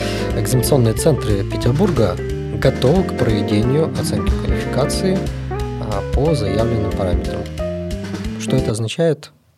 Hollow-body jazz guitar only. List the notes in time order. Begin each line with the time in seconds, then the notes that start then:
0.00 D5
0.20 B4
0.34 C5
0.54 A4
0.66 F4
0.85 G4
0.99 A4
1.18 G4
1.31 F4
1.52 E4
1.65 D4
1.84 F4
1.97 G#4
2.19 G4
3.19 C4 C5
3.31 A#3 A#4
3.51 G#3 G#4
3.64 A3 A4
3.86 C3 C4
3.98 D#3 D#4
4.19 G3 G4
4.32 G#3 G#4
4.53 A3 A4
4.66 A#3 A#4
4.84 D4 D5
5.51 G#4
5.95 B4
6.28 D5
6.83 A4
7.28 C5
7.59 D#5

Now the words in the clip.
экзаменационные центры Петербурга готовы к проведению оценки квалификации а, по заявленным параметрам. Что это означает?